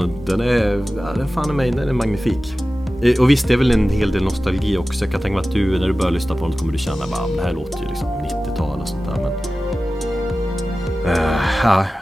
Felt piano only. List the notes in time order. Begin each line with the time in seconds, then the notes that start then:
Already playing: F3 A#3 D4
0.00 G3
0.29 A#3
0.58 D4
0.87 A#3
1.15 F3
1.72 G3
2.02 A#3
2.30 D#4
2.59 C4
2.87 G3
3.44 A#3
3.73 C4
4.01 D#4
4.30 C4
4.58 G3
5.16 A#3
5.44 C4
5.72 D#4
6.01 C4
6.30 G3
6.87 F3
7.44 G3
7.72 F4
8.01 D4
8.30 A#3
8.58 F3
9.15 G3
9.44 F4
9.72 D4
10.01 A#3
10.29 F3
10.86 G3
11.15 F4
11.44 D#4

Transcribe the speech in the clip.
och den är, ja, den fan är mig, den är magnifik. Eh, Och visst, det är väl en hel del nostalgi också. Jag kan tänka mig att du, när du börjar lyssna på den, så kommer du känna bara, "Ah, det här låter ju liksom 90-tal och sånt där men Eh, ja,